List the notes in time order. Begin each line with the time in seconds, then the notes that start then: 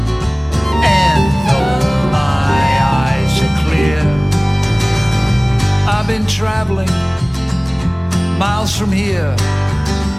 0.48 G1
0.64 C6
0.70 A#3 D4 G4 A#5
0.91 C2
1.15 A#3 D4 G4 A5
1.36 D2
1.48 G5
1.59 A3 D4 F#4 F#5
1.79 D2 D5
2.03 A3 D4 F#4
2.24 D#2
2.46 A#3 D#4 G4 A#5
2.69 A#1
2.90 A#3 D#4 A#4 A5
3.04 A5
3.13 G2 G5
3.35 A#3 D4 G4
3.56 D2
3.77 A#3 D4 G4
3.99 G1 A#3 D4 G5
4.03 G4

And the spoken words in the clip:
And though my eyes are clear, I've been traveling miles from here.